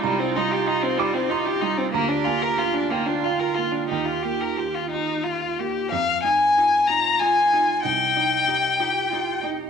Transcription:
<<
  \new Staff \with { instrumentName = "Cello" } { \time 6/8 \key f \dorian \tempo 4. = 62 f'2. | g'4. f'4. | g'2~ g'16 r8. | r4. f'4. |
ees'4. g'8 f'8 ees'8 | }
  \new Staff \with { instrumentName = "Felt piano" } { \time 6/8 \key f \dorian << { bes''8 c'''4 d'''8 c'''4 | bes''8 aes''4 g''8 f''4 | g''4. r4. | r2. |
r2. | } \\ { c,8 g8 g'8 f'8 g'8 g8 | d,8 bes8 f'8 ees'8 f'8 bes8 | ees,8 bes8 f'8 ees'8 f'8 bes8 | f,8 ees'8 f'8 ees'8 f'8 ees'8 |
c,8 ees'8 g'8 f'8 g'8 ees'8 | } >> }
  \new Staff \with { instrumentName = "Violin" } { \time 6/8 \key f \dorian g16 c'16 ees'16 g'16 ees'16 c'16 g16 c'16 ees'16 g'16 ees'16 c'16 | bes16 d'16 f'16 bes'16 f'16 d'16 bes16 d'16 f'16 bes'16 f'16 d'16 | ees'16 f'16 g'16 bes'16 g'16 f'16 ees'8 f'8 g'8 | f''8 aes''4 bes''8 aes''4 |
g''2~ g''8 r8 | }
  \new Staff \with { instrumentName = "Viola" } { \time 6/8 \key f \dorian ees'2. | f'2.~ | f'2~ f'8 r8 | ees'8 ees'8 ees'8 ees'8 ees'8 ees'8 |
ees'8 ees'8 ees'8 ees'8 ees'8 ees'8 | }
>>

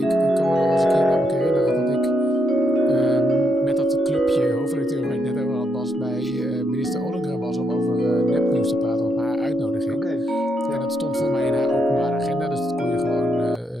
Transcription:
\new Staff \with { instrumentName = "Vibraphone" } { \time 3/4 \key gis \minor \tempo 4 = 108 << { <gis' e''>8. <b' gis''>16 <ais' fis''>16 <gis' e''>16 <fis' dis''>8 <e' cis''>8 <dis' b'>8 | <fis' dis''>4. <e' cis''>8 <fis' dis''>4 | <e' cis''>4. <dis' b'>8 <cis' ais'>4 | <b gis'>2~ <b gis'>8 r8 |
\key cis \phrygian <a' fis''>4. <cis' a'>8 <e' b'>8 <e' cis''>8~ | <e' cis''>2. | <cis'' ais''>4. <eis' cis''>8 <gis' dis''>8 <gis' eis''>8~ | <gis' eis''>4. <f' d''>8 <aes' ees''>4 | } \\ { fis16 cis'16 fis'16 cis'16 gis'16 ais'16 gis'16 fis'16 r16 fis'16 gis'16 fis'16 | b16 cis'16 dis'16 cis'16 dis'16 e'16 dis'16 cis'16 dis'16 cis'16 dis'16 cis'16 | cis'16 cis'16 e'16 cis'16 e'16 fis'16 e'16 cis'16 r16 dis'16 eis'16 dis'16 | gis16 b16 dis'16 b16 dis'16 e'16 dis'16 b16 dis'16 b16 cis'16 b16 |
fis8 e'8 b8 e'8 b8. r16 | cis'8 e'8 cis'8 e'8 cis'8 e'8 | ais8 dis'8 cis'8 dis'8 cis'8 dis'8 | f8 ees'8 c'8 ees'8 c'8 ees'8 | } >> }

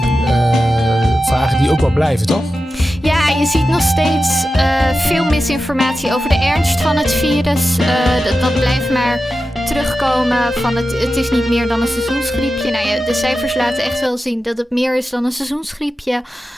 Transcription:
<<
  \new Staff \with { instrumentName = "Lead electric guitar" } { \time 7/8 \key ees \lydian \tempo 4 = 120 << { a''8 g''4. g''4. | r2. a''8~ | a''8 g''4. f''4. | r4 bes''8 a''8 g''8 f''8 ees''8 |
c''8 r4 ees''8 ees''8 c''4 | r2. r8 | r2. r8 | r2. r8 | } \\ { r2. r8 | r2. r8 | r2. r8 | r2. r8 |
r4. bes'4. c''8~ | c''8 d''8 f''8 f''8 d''8 d''8 c''8 | bes'4. bes'4. c''8~ | c''8 d''8 ees''8 d''8 ees''8 d''8 d''8 | } >> }
  \new Staff \with { instrumentName = "Clean electric guitar" } { \time 7/8 \key ees \lydian bes4 c'8 bes4 c'8 c'8 | c'4 d'8 c'4 d'8 d'8 | c'4 d'8 c'4 d'8 d'8 | bes4 c'8 bes4 c'8 c'8 |
bes4 c'8 bes4 c'8 c'8 | bes4 c'8 bes4 c'8 c'8 | bes4 c'8 bes4 c'8 c'8 | bes4 c'8 bes4 c'8 c'8 | }
  \new Staff \with { instrumentName = "Upright bass" } { \clef bass \time 7/8 \key ees \lydian d,8 ees,4. ees,16 r16 ees,8 ees,8 | f,2 f,8 f,4 | c,8 f,4. f,16 r16 f,8 f8 | f,2 f,8 f,4 |
d,8 f,4. f,16 r16 f,8 c,8 | bes,,2.~ bes,,8 | c,2.~ c,8 | ees,2.~ ees,8 | }
  \new DrumStaff \with { instrumentName = "Drums" } \drummode { \time 7/8 <hh bd>8 <hh bd>8 <hh sn>8 hh8 <hh bd sn>8 <hh bd>8 hh8 | <hh bd>8 <hh sn>8 <hh sn>8 hh8 <hh bd>8 <hh bd>8 <hh sn>8 | <hh bd>8 <hh bd>8 <hh sn>8 <hh sn>8 <hh bd>8 <hh bd>8 hh8 | <hh bd>8 hh8 <hh sn>8 <hh sn>8 <hh bd sn>8 <hh bd>8 <hh sn>8 |
<hh bd>8 sn8 sn8 sn8 <bd sn>16 sn16 sn16 sn16 sn16 sn16 | r4 r4 r4. | r4 r4 r4. | r4 r4 r4. | }
>>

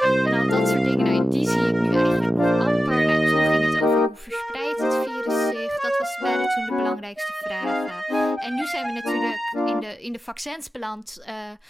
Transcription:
<<
  \new Staff \with { instrumentName = "Accordion" } { \time 3/4 \key ees \major \tempo 4 = 126 c''8 ees''8 f''4 r4 | bes'8 bes'8 c''8 bes'8 c''8 d''8 | ees''2 r4 | bes'8 bes'8 c''8 bes'8 ees''8 d''8 |
cis''8 f''8 fis''4 r4 | ees''8 ees''8 f''16. f''32 ees''8 aes''8 g''8 | f''8 aes''8 bes''4 r4 | }
  \new Staff \with { instrumentName = "Accordion" } { \time 3/4 \key ees \major r4 <a c' f'>8 r8 <a c' f'>8 r8 | r4 <bes d' f'>8 r8 <bes d' f'>8 r8 | r4 <bes ees' g'>8 r8 <bes ees' g'>8 r8 | r4 <bes ees' g'>8 r8 <bes ees' g'>8 r8 |
r4 <b cis' fis'>8 r8 <b cis' fis'>8 r8 | r4 <c' ees' aes'>8 r8 <c' ees' aes'>8 r8 | r4 <bes d' f'>8 r8 <bes d' f'>8 r8 | }
  \new Staff \with { instrumentName = "Tuba" } { \clef bass \time 3/4 \key ees \major c,2. | bes,,2. | ees,2. | r2. |
r2. | r2. | r2. | }
>>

